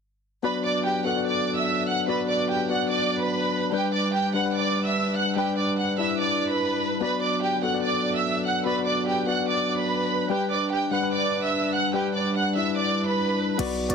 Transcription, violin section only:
0.44 B4 B5
0.64 D5 D6
0.85 G4 G5
1.06 F#5 F#6
1.26 D5 D6
1.57 E5 E6
1.88 F#5 F#6
2.08 B4 B5
2.29 D5 D6
2.50 G4 G5
2.70 F#5 F#6
2.91 D5 D6
3.21 B4 B5
3.73 G4 G5
3.93 D5 D6
4.14 G4 G5
4.34 F#5 F#6
4.55 D5 D6
4.86 E5 E6
5.16 F#5 F#6
5.37 G4 G5
5.58 D5 D6
5.78 F#5 F#6
5.99 E5 E6
6.20 D5 D6
6.50 B4 B5
7.02 B4 B5
7.22 D5 D6
7.42 G4 G5
7.63 F#5 F#6
7.84 D5 D6
8.14 E5 E6
8.45 F#5 F#6
8.66 B4 B5
8.87 D5 D6
9.07 G4 G5
9.28 F#5 F#6
9.48 D5 D6
9.79 B4 B5
10.30 G4 G5
10.51 D5 D6
10.71 G4 G5
10.92 F#5 F#6
11.13 D5 D6
11.43 E5 E6
11.74 F#5 F#6
11.94 G4 G5
12.15 D5 D6
12.36 F#5 F#6
12.56 E5 E6
12.77 D5 D6
13.08 B4 B5

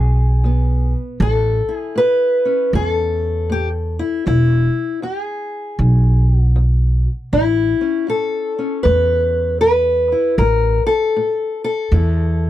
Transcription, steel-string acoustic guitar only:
Already playing: E2 G#4
0.44 E2 B3
1.20 A2 A4
1.69 E4
1.74 G#4
1.95 A2 B4
2.45 C#4
2.74 A2 G#4
2.86 A4
3.50 A2 G4
3.99 E4
4.26 E2 E4
5.02 E2 G4
5.20 G#4
5.79 E2
6.29 G4
6.41 F#4
6.56 E2
7.33 A2 E4
7.81 C#4
8.08 A2 A4
8.59 C#4
8.83 A2 B4
9.61 A2 B4
10.12 E4
10.38 A2 A#4
10.87 A4
11.16 A2
11.64 A4
11.92 A2 E4

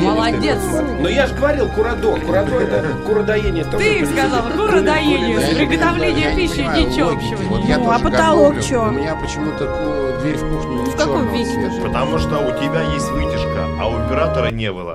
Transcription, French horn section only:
Already playing: D#4
0.31 F4
1.23 G4
2.15 A#4
3.08 G#4
6.70 F4
7.39 G#4
7.61 G4
7.84 F4
8.06 G#4
8.30 G4
8.50 G#4
9.41 C5
10.30 A#4
11.87 C5
12.09 C#5
12.32 D#5
12.54 C#5
13.91 D#5

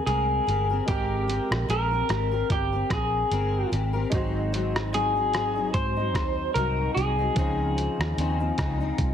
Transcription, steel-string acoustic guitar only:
0.07 G#3 C4 A#4
0.47 G#3 C4 G4 A#4
0.70 C4 G4 A#4
0.88 G#3 C4 G4 A#4
1.28 G#3 C4 G4 A#4
1.68 G#3 C4 G4 A#4
1.91 C4 G4 A#4
2.09 G#3 C4 G4 A#4
2.31 C4 G4 A#4
2.72 C4 A#4
3.32 G#3 C4 A#4
3.72 G#3 C4 G4 A#4
3.93 C4 G4 A#4
4.12 G#2 F#3 C4 D#4
4.53 G#2 F#3 C4 D#4
4.93 G#2 F#3 C4 D#4
5.15 F#3 C4 D#4
5.34 G#2 F#3 C4 D#4
5.56 F#3 C4 D#4
5.97 F#3 C4 D#4
6.56 G#2 F#3 C4 D#4
6.96 G#2 F#3 C4 D#4
7.18 F#3 C4 D#4
7.37 C#3 F3 C4 D#4
7.77 C#3 F3 C4 D#4
8.18 C#3 F3 C4 D#4
8.40 F3 C4 D#4
8.58 C#3 F3 C4 D#4
8.80 F3 C4 D#4

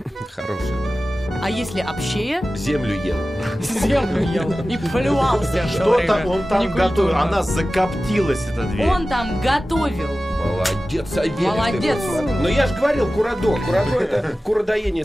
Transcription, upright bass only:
0.59 B1
1.29 F#1
1.97 B1
2.43 G1
3.12 D2
3.80 G1
4.08 C#2
4.14 D2
4.20 D#2
4.25 E2
4.95 B1
5.64 E2
6.09 F#1
6.79 C#2
7.47 F#1
7.76 G#1
7.82 A1
7.88 A#1
7.94 B1
8.62 F#1
9.31 B1
9.58 A#1
9.64 B1
9.69 C2
9.75 C#2
10.44 G#1
11.13 C#2
11.58 F#1
12.27 F#1
12.50 F#1
12.94 C#2
13.40 B1

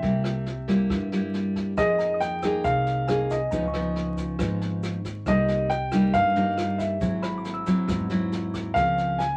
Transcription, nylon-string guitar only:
0.02 C3 G3 A#3 E4
0.68 G3 A#3 E4
0.90 G2
1.12 G3 A#3 E4
1.78 F3 A#3 D#4 G#4
2.44 A#3 D#4 G#4
2.64 C3
3.08 A#3 D#4 G#4
3.52 C#3 F3 B3 D#4
3.74 F3 B3 D#4
4.39 G#2 F3 B3 D#4
5.26 C3 G3 A#3 D#4
5.93 G3 A#3 D#4
6.14 G2
6.36 G3 A#3 D#4
7.01 G#2 F#3 C4 E4
7.66 F#3 C4 E4
7.88 G#2
8.10 F#3 C4 E4
8.75 C#3 F3 A#3 C4

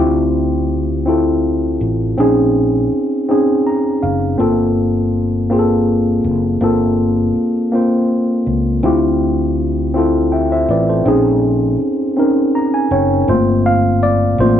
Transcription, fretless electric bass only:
Already playing: D2
1.81 A1
2.18 A#1
2.92 muted fretless electric bass stroke
4.03 F#1
4.40 G1
6.24 F#1
6.61 G1
7.35 muted fretless electric bass stroke
8.47 C#2
8.83 D2
10.69 A1
11.05 A#1
11.80 muted fretless electric bass stroke
12.91 F#1
13.28 G1
14.38 A1

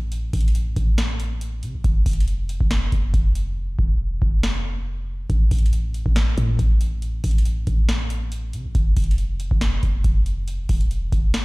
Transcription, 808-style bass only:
Already playing: A1
0.33 A1
0.76 A1
1.63 C3
1.74 A1
1.84 F1
2.06 F1
2.61 F1
2.92 F1
3.14 F1
3.79 E1
4.22 F1
5.30 A1
5.51 A1
6.06 A1
6.38 A2
6.59 A1
7.24 A1
7.67 A1
8.53 C3
8.65 A1
8.75 F1
8.97 F1
9.51 F1
9.83 F1
10.04 F1
10.69 E1
11.12 F1

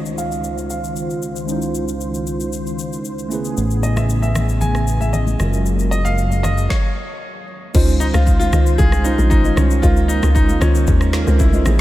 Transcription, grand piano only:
0.18 F5
0.70 F5
3.83 D#5
3.96 E5
4.22 E5
4.61 G#5
5.01 E5
5.13 D#5
5.91 D#5
6.05 F5
6.43 D#5
6.69 C#5
8.00 D#4
8.14 F4
8.40 F4
8.78 G#4
9.04 D#4
9.30 D#4
9.56 C#4
9.82 F4
10.08 D#4
10.29 F4
10.35 D#4
10.61 C#4
11.27 C4
11.40 E4

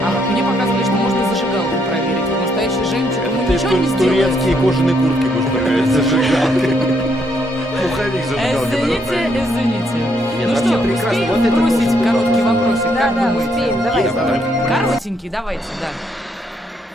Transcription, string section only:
Already playing: G3 G4 A#4 D5 F5
2.85 C3
2.96 C4
3.99 D#5
8.40 A#2
8.68 G#4
8.76 A#3
9.96 C5
13.95 C3
14.13 D#4
14.19 C4
14.67 A#4

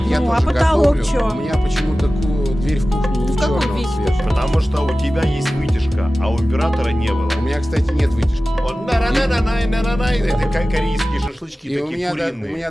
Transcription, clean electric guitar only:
Already playing: B4
1.08 E4
1.53 F#4
2.92 G#4
3.38 A4
3.61 B4
3.84 G#4
4.07 F#4
4.30 E4
4.77 E4
5.22 F#4
6.61 G#4
7.07 B4
8.46 E4
8.91 F#4
10.30 G#4
10.76 A4
11.00 B4
11.22 G#4

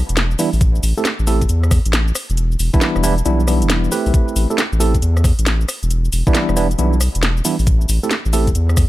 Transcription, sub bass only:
0.09 E1
0.53 A1
0.83 A1
1.19 A1
1.49 E2
1.86 A1
2.30 E1
2.59 E1
2.96 E1
3.26 B1
3.62 E1
4.06 B1
4.36 A1
4.72 A1
5.02 E2
5.39 A1
5.83 E1
6.13 E1
6.49 E1
6.79 B1
7.15 E1
7.59 A1
7.89 A1
8.26 A1
8.55 E2

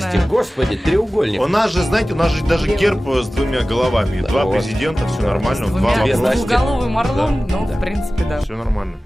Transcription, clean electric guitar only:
0.16 G#4 B4 C#5
0.62 G#4 B4 C#5
0.85 G#4 B4 C#5
1.76 G#3 C#4 F4 A#4
2.22 G#3 C#4 F4 A#4
2.45 C#4 F4 A#4
2.68 G#3 C#4 F4 A#4
3.37 G#3 C#4 E4 A#4
3.83 G#3 C#4 E4 A#4
4.06 C#4 E4 A#4
4.28 G#3 C#4 E4 A#4
4.51 C#4 E4 A#4
4.74 G#3 C#4 E4 A#4
4.97 F#3 C#4 D#4 G#4
5.42 F#3 C#4 D#4 G#4
5.89 F#3 C#4 D#4 G#4
6.12 C#4 D#4 G#4
6.34 F#3 C#4 D#4 G#4
6.58 F3 C4 D4 G#4
7.03 F3 C4 D4 G#4
7.27 C4 D4 G#4
7.49 F3 C4 D4 G#4
8.18 F3 A#3 D4 G4

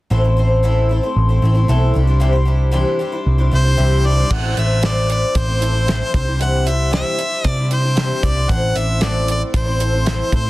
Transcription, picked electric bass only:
0.11 A1
1.16 A1
1.42 A1
1.69 B1
1.96 C2
3.26 C2
3.53 C2
3.79 C2
4.31 A1
4.57 A1
5.35 A1
6.14 C2
7.45 C3
8.23 C2
8.50 A1
8.75 A1
9.54 A1
10.32 A2

